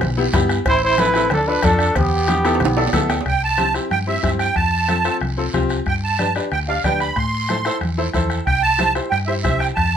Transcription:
0.01 fingered electric bass B1, bombo rim, cowbell, high conga, low conga, long guiro
0.17 upright piano B3 E4 G4
0.33 fingered electric bass G2, upright piano B3 E4 G4 B5, bombo low, bombo rim, cowbell, high conga, low conga, low timbale, short guiro
0.49 bombo rim, short guiro
0.65 fingered electric bass A1, accordion E4, trumpet C5, bombo low, bombo rim, cowbell, long guiro
0.82 accordion E4, trumpet C5
0.98 upright piano C4 E4 A4, accordion E4, trumpet B4, bombo rim, cowbell, high conga, short guiro
1.14 upright piano C4 E4 A4, bombo rim, short guiro
1.30 fingered electric bass D2, accordion D4, trumpet A4, bombo rim, cowbell, high conga, low conga, long guiro
1.46 accordion D4, upright piano D4 F4 A4, trumpet B4
1.62 fingered electric bass F2, accordion D4, upright piano D4 F4 A4, trumpet A4, bombo low, bombo rim, cowbell, high conga, low timbale, short guiro
1.79 bombo rim, short guiro
1.95 fingered electric bass E2, accordion B3, trumpet G4, bombo low, bombo rim, cowbell, low conga, long guiro
2.28 upright piano B3 E4 G4, bombo rim, cowbell, high conga, short guiro
2.45 upright piano B3 E4 A4, bombo rim, high timbale, short guiro
2.55 high timbale
2.60 fingered electric bass B1, bombo rim, cowbell, high conga, low conga, long guiro
2.65 high timbale
2.77 upright piano B3 E4 A4 D5, high timbale
2.87 low timbale
2.93 fingered electric bass D2, upright piano B3 E4 A4 E5, bombo low, bombo rim, cowbell, high conga, low conga, short guiro
2.98 low timbale
3.10 upright piano G5, bombo rim, low timbale, short guiro
3.21 low timbale
3.25 fingered electric bass C2, accordion G5, bombo low, bombo rim, long guiro
3.44 accordion A5
3.57 upright piano C4 E4 G4, bombo rim, high conga, short guiro
3.74 upright piano C4 E4 G4, bombo rim, short guiro
3.91 fingered electric bass G2, accordion G5, bombo rim, high conga, long guiro
4.07 upright piano C4 E4 G4, accordion E5
4.23 fingered electric bass G2, upright piano C4 E4 G4, accordion E5, bombo low, bombo rim, high conga, short guiro
4.39 accordion G5, bombo rim, short guiro
4.56 fingered electric bass F2, accordion A5, bombo low, bombo rim, long guiro
4.88 upright piano C4 F4 A4, bombo rim, high conga, short guiro
5.04 upright piano C4 F4 A4, bombo rim, short guiro
5.21 fingered electric bass C2, bombo rim, high conga, long guiro
5.37 upright piano C4 F4 A4
5.53 fingered electric bass C2, upright piano C4 F4 G4, bombo low, bombo rim, high conga, short guiro
5.69 bombo rim, short guiro
5.86 fingered electric bass G2, accordion G5, bombo low, bombo rim, long guiro
6.04 accordion A5
6.19 upright piano D4 G4 B4, bombo rim, high conga, short guiro
6.35 upright piano D4 G4 B4, bombo rim, short guiro
6.51 fingered electric bass D2, accordion G5, bombo rim, long guiro
6.68 upright piano D4 G4 D5, accordion F5
6.84 fingered electric bass D2, upright piano D4 G4 B4, accordion G5, bombo low, bombo rim, high conga, short guiro
7.00 accordion B5, bombo rim, short guiro
7.16 fingered electric bass A2, accordion C6, bombo low, bombo rim, long guiro
7.49 upright piano E4 A4 C5, bombo rim, high conga, short guiro
7.65 upright piano E4 A4 C5, bombo rim, short guiro
7.81 fingered electric bass E2, bombo rim, high conga, long guiro
7.98 upright piano E4 A4 C5
8.13 fingered electric bass E2, upright piano E4 A4 C5, bombo low, bombo rim, high conga, short guiro
8.30 bombo rim, short guiro
8.47 fingered electric bass C2, accordion G5, bombo low, bombo rim, long guiro
8.62 accordion A5
8.78 upright piano E4 G4 C5, bombo rim, high conga, short guiro
8.95 upright piano E4 G4 C5, bombo rim, short guiro
9.11 fingered electric bass G2, accordion G5, bombo rim, long guiro
9.26 upright piano E4 G4 C5, accordion E5
9.43 fingered electric bass C2, upright piano E4 G4 C5, accordion E5, bombo low, bombo rim, high conga, short guiro
9.59 accordion G5, bombo rim, short guiro
9.75 fingered electric bass F2, accordion A5, bombo low, bombo rim, long guiro

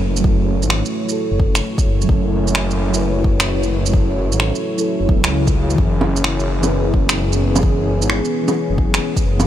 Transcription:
Already playing: detuned saw bass F#1, synth keys F#3 E4 A4 B4, analog synth pad A3 C#4 E4 F#4 C#5
0.16 synth keys F#3, shaker
0.24 synth keys E4, kick
0.28 synth keys A4
0.62 detuned saw bass G#1, shaker
0.70 finger snap
0.85 shaker
1.04 synth keys F#3 E4
1.09 synth keys A4, shaker
1.31 detuned saw bass F#1
1.40 kick
1.55 finger snap, shaker
1.78 kick, shaker
1.85 detuned saw bass F#1
2.02 synth keys F#3, shaker
2.08 detuned saw bass F#1, synth keys E4, kick
2.12 synth keys A4
2.47 shaker
2.55 finger snap
2.71 shaker
2.89 synth keys F#3
2.93 synth keys E4 B4, shaker
3.24 kick
3.40 finger snap, shaker
3.63 shaker
3.86 synth keys F#3, shaker
3.93 synth keys E4 A4, kick
4.31 detuned saw bass G#1, shaker
4.40 finger snap
4.55 shaker
4.76 synth keys F#3 E4, shaker
4.80 synth keys A4
5.00 detuned saw bass F#1
5.07 detuned saw bass E1, synth keys F#3 E4 A4, kick
5.24 detuned saw bass C#2, finger snap, shaker
5.47 kick, shaker
5.70 synth keys E3, shaker
5.77 detuned saw bass F#1, analog synth pad B3 G#4, synth keys C#4, kick
5.82 synth keys G#4
6.01 low bongo
6.16 shaker
6.24 finger snap
6.40 shaker
6.59 synth keys E3 C#4
6.63 synth keys B4, low bongo, shaker
6.94 kick
7.09 finger snap, shaker
7.33 shaker
7.56 synth keys E3, low bongo, shaker
7.62 synth keys C#4 G#4, kick
8.01 detuned saw bass G#1, shaker
8.10 finger snap
8.25 shaker
8.43 synth keys E3 C#4
8.48 synth keys G#4, low bongo, shaker
8.70 detuned saw bass F#1
8.78 kick
8.94 finger snap, shaker
9.16 kick, shaker
9.24 detuned saw bass F#1
9.40 synth keys E3, low bongo, shaker

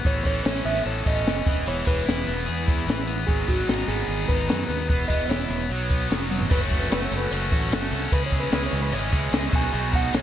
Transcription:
Already playing: overdriven electric guitar B3 E4
0.03 fingered electric bass A1, overdriven electric guitar A2 E3 A3 C#4 E4 A4, clean electric guitar C#5, kick, closed hi-hat
0.25 fingered electric bass A1, overdriven electric guitar E3, clean electric guitar C#5, kick, closed hi-hat
0.45 fingered electric bass A1, overdriven electric guitar C#4, clean electric guitar C#5, snare, closed hi-hat
0.65 fingered electric bass A1, overdriven electric guitar B3, clean electric guitar E5, closed hi-hat
0.76 snare, closed hi-hat
0.86 fingered electric bass A1, overdriven electric guitar A4, clean electric guitar C#5, closed hi-hat
1.06 fingered electric bass A1, overdriven electric guitar C#4, clean electric guitar D#5, kick, closed hi-hat
1.17 closed hi-hat
1.26 fingered electric bass F#1, overdriven electric guitar E3, snare, closed hi-hat
1.46 fingered electric bass E1, overdriven electric guitar E2 E3 G#3 B3 E4 G#4, kick, closed hi-hat
1.56 closed hi-hat
1.67 fingered electric bass E1, overdriven electric guitar E3, clean electric guitar C#5, closed hi-hat
1.86 fingered electric bass E1, overdriven electric guitar E3, clean electric guitar B4, kick, closed hi-hat
2.06 fingered electric bass E1, overdriven electric guitar E4, snare, closed hi-hat
2.27 fingered electric bass E1, overdriven electric guitar B3, closed hi-hat
2.38 closed hi-hat
2.46 fingered electric bass E2, overdriven electric guitar G#4, closed hi-hat
2.66 overdriven electric guitar E4, kick, closed hi-hat
2.79 closed hi-hat
2.87 fingered electric bass A1, overdriven electric guitar E3, snare, closed hi-hat
3.07 overdriven electric guitar B3, closed hi-hat
3.27 fingered electric bass G#1, overdriven electric guitar G#2 D#3 F#3 G#3 B3 D#4 G#4, clean electric guitar G#4, kick, closed hi-hat
3.48 fingered electric bass G#1, overdriven electric guitar F#3, clean electric guitar F#4, kick, closed hi-hat
3.68 fingered electric bass G#1, overdriven electric guitar D#4, snare, closed hi-hat
3.88 fingered electric bass G#1, overdriven electric guitar B3, clean electric guitar G#4, closed hi-hat
4.00 closed hi-hat
4.08 fingered electric bass G#1, overdriven electric guitar G#4, closed hi-hat
4.29 fingered electric bass G#1, overdriven electric guitar D#4, clean electric guitar B4, kick, closed hi-hat
4.40 closed hi-hat
4.48 fingered electric bass F#2, overdriven electric guitar F#3, snare, closed hi-hat
4.68 fingered electric bass D#2, overdriven electric guitar B3, clean electric guitar B4, closed hi-hat
4.79 closed hi-hat
4.88 fingered electric bass E1, overdriven electric guitar E2 B2 E3 B3 E4 G#4, kick, closed hi-hat
5.08 fingered electric bass E1, overdriven electric guitar B3, clean electric guitar D#5, kick, closed hi-hat
5.29 fingered electric bass E1, overdriven electric guitar E4, clean electric guitar C#5, snare, closed hi-hat
5.50 fingered electric bass E1, overdriven electric guitar B3, closed hi-hat
5.60 closed hi-hat
5.69 fingered electric bass B1, overdriven electric guitar B2 F#3 B3 D#4 F#4, closed hi-hat
5.90 overdriven electric guitar B3, kick, closed hi-hat
6.01 closed hi-hat
6.10 fingered electric bass F1, overdriven electric guitar F#3, snare, closed hi-hat
6.30 overdriven electric guitar F#3, high tom
6.41 floor tom
6.50 fingered electric bass F#1, overdriven electric guitar F#3 A3 C#4 F#4, analog synth pad A4 F#5 C#6, clean electric guitar B4, kick, crash
6.64 clean electric guitar C#5
6.70 overdriven electric guitar A3 C#4 F#4, kick, closed hi-hat
6.79 clean electric guitar B4, snare
6.90 fingered electric bass F#1, overdriven electric guitar A3 C#4 F#4, clean electric guitar B4, snare, closed hi-hat
7.05 clean electric guitar C#5
7.11 fingered electric bass F#1, overdriven electric guitar F#3, closed hi-hat
7.17 clean electric guitar B4
7.30 fingered electric bass F#1, overdriven electric guitar A3 C#4, clean electric guitar C#5, closed hi-hat
7.34 overdriven electric guitar F#4
7.51 fingered electric bass A1, overdriven electric guitar C#4 F#4, kick, closed hi-hat
7.71 fingered electric bass F#1, overdriven electric guitar A3 C#4 F#4, snare, closed hi-hat
7.91 fingered electric bass C2, overdriven electric guitar C#4 F#4, closed hi-hat
7.95 overdriven electric guitar C#4
8.11 fingered electric bass C#2, overdriven electric guitar C#3 E3 G#3 C#4 G#4, analog synth pad G#4 E5, clean electric guitar B4, kick, closed hi-hat
8.26 clean electric guitar C#5
8.31 fingered electric bass C#2, overdriven electric guitar E3 C#4 G#4, kick, closed hi-hat
8.35 overdriven electric guitar G#3
8.40 clean electric guitar B4, snare
8.52 fingered electric bass C#2, overdriven electric guitar E3 G#3 C#4 G#4, clean electric guitar B4, snare, closed hi-hat
8.66 clean electric guitar C#5
8.71 fingered electric bass C#2, overdriven electric guitar E3, closed hi-hat
8.82 clean electric guitar B4
8.92 fingered electric bass G#1, overdriven electric guitar E3 G#3 C#4 G#4, clean electric guitar C#5, closed hi-hat
9.12 fingered electric bass C#2, overdriven electric guitar G#3 C#4 E4 G#4, kick, closed hi-hat
9.32 fingered electric bass C#2, overdriven electric guitar E3 G#3 C#4 G#4, snare, closed hi-hat
9.52 fingered electric bass B1, overdriven electric guitar B2 D#3 B3 D#4 F#4, analog synth pad D#5 B5, clean electric guitar G#5, kick, closed hi-hat
9.72 fingered electric bass B1, overdriven electric guitar B2 D#3 B3 D#4 F#4, closed hi-hat
9.92 overdriven electric guitar D#3 B3 D#4 F#4, clean electric guitar F#5, kick, closed hi-hat
10.12 fingered electric bass B1, overdriven electric guitar D#3 G#3 B3 D#4 F#4, clean electric guitar C#5, snare, closed hi-hat

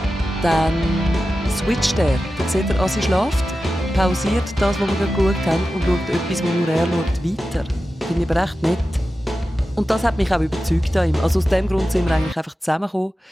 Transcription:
Already playing: overdriven electric guitar G2 D3 G3
0.04 analog synth bass G1, distorted electric guitar G2 D3 G3, lead electric guitar D4 D5, kick
0.19 analog synth bass G1, distorted electric guitar G2 D3 G3, kick, crash
0.35 analog synth bass G1, distorted electric guitar G2 D3 G3
0.50 analog synth bass G1, distorted electric guitar G2 D3 G3, snare, crash
0.66 analog synth bass G1, distorted electric guitar G2 D3 G3, lead electric guitar E4 E5, kick
0.82 analog synth bass G1, distorted electric guitar G2 D3 G3, lead electric guitar D4 D5, kick, crash
0.97 analog synth bass G1, distorted electric guitar G2 D3 G3, lead electric guitar E4 E5
1.06 kick
1.13 analog synth bass G1, distorted electric guitar G2 D3 G3, snare, crash
1.28 distorted electric guitar G2 D3 G3, kick
1.44 analog synth bass G1, distorted electric guitar G2 D3 G3, lead electric guitar D4 D5, kick, snare
1.60 analog synth bass G1, distorted electric guitar G2 D3 G3, lead electric guitar B3 B4, high tom
1.75 analog synth bass G1, distorted electric guitar G2 D3 G3, mid tom
1.92 analog synth bass D2, distorted electric guitar G2 D3 G3, floor tom
2.07 analog synth bass C2, distorted electric guitar C3 G3 C4, lead electric guitar C4 C5, kick, open hi-hat
2.23 analog synth bass C2, lead electric guitar D4 D5, muted distorted electric guitar stroke, muted overdriven electric guitar stroke
2.38 analog synth bass E2, distorted electric guitar E3 B3 E4, snare, open hi-hat
2.53 analog synth bass C2, distorted electric guitar C3 G3, lead electric guitar E4 E5
2.70 analog synth bass C2, distorted electric guitar C3 G3, kick, open hi-hat
2.84 analog synth bass C2, distorted electric guitar C3 G3 C4, lead electric guitar E4 E5
2.99 analog synth bass D2, distorted electric guitar D3 A3 D4, lead electric guitar G4 G5, snare, open hi-hat
3.16 analog synth bass C2, muted distorted electric guitar stroke, muted overdriven electric guitar stroke
3.30 analog synth bass C2, distorted electric guitar C3 G3 C4, lead electric guitar E5, kick, open hi-hat
3.34 lead electric guitar E4
3.48 analog synth bass C2, muted distorted electric guitar stroke, muted overdriven electric guitar stroke
3.62 analog synth bass E2, distorted electric guitar E3 B3 E4, lead electric guitar D4 D5, snare, open hi-hat
3.79 analog synth bass C2, distorted electric guitar C3 G3, lead electric guitar C4 C5
3.95 analog synth bass C2, distorted electric guitar C3 G3, kick, open hi-hat
4.10 analog synth bass C2, distorted electric guitar C3 G3 C4
4.25 analog synth bass D2, distorted electric guitar D3 A3 D4, snare, open hi-hat
4.42 analog synth bass C2, muted overdriven electric guitar stroke, muted distorted electric guitar stroke
4.57 analog synth bass C2, distorted electric guitar C3 G3 C4, lead electric guitar C4 C5, kick, crash
4.72 analog synth bass C2, lead electric guitar D4 D5, muted overdriven electric guitar stroke, muted distorted electric guitar stroke
4.88 analog synth bass E2, distorted electric guitar E3 B3 E4, snare, open hi-hat
5.05 analog synth bass C2, distorted electric guitar C3 G3, lead electric guitar E4 E5
5.20 analog synth bass C2, distorted electric guitar C3 G3, lead electric guitar E4 E5, kick, open hi-hat
5.34 analog synth bass C2, distorted electric guitar C3 G3 C4, lead electric guitar E4 E5
5.50 analog synth bass D2, distorted electric guitar D3 A3 D4, lead electric guitar G4 G5, snare, open hi-hat
5.65 analog synth bass C2, muted distorted electric guitar stroke, muted overdriven electric guitar stroke
5.81 analog synth bass C2, distorted electric guitar C3 G3 C4, lead electric guitar E4 E5, kick, open hi-hat
5.98 analog synth bass C2, muted overdriven electric guitar stroke, muted distorted electric guitar stroke
6.12 analog synth bass E2, distorted electric guitar E3 B3 E4, lead electric guitar D4 D5, snare, open hi-hat
6.28 analog synth bass C2, distorted electric guitar C3 G3, lead electric guitar C4 C5
6.43 analog synth bass A2, distorted electric guitar A3 E4 A4, snare
6.75 analog synth bass E2, distorted electric guitar E3 B3 E4, snare
6.91 analog synth bass F2, distorted electric guitar F3 C4 F4, snare
7.07 analog synth bass C2, kick, open hi-hat
7.23 analog synth bass C2
7.38 analog synth bass C2, snare, open hi-hat
7.54 kick
7.70 analog synth bass G1, kick, open hi-hat
7.86 analog synth bass C2
8.00 analog synth bass C2, snare, open hi-hat
8.17 analog synth bass D2, kick
8.32 analog synth bass D#2, kick, open hi-hat
8.48 analog synth bass D#2
8.64 analog synth bass D#2, snare, open hi-hat
8.80 kick
8.95 analog synth bass A#1, kick, open hi-hat
9.12 analog synth bass A#1
9.27 analog synth bass A#1, snare, open hi-hat
9.43 analog synth bass A#1, kick
9.59 analog synth bass C2, kick, open hi-hat
9.74 analog synth bass C2
9.90 analog synth bass C2, snare, open hi-hat
10.06 kick
10.21 analog synth bass G1, kick, open hi-hat
10.38 analog synth bass C2
10.52 analog synth bass C2, snare, open hi-hat
10.68 analog synth bass D2, kick
10.82 analog synth bass D#2, kick, open hi-hat
11.01 analog synth bass D#2
11.14 analog synth bass D#2, snare, open hi-hat
11.30 kick
11.46 analog synth bass A#1, kick, snare
11.62 analog synth bass A#1
11.78 analog synth bass A#1, snare
11.94 analog synth bass A#1, snare
12.08 analog synth bass C2, distorted electric guitar C3 G3 C4, kick, open hi-hat, crash
12.24 analog synth bass C2, distorted electric guitar C3 G3 C4

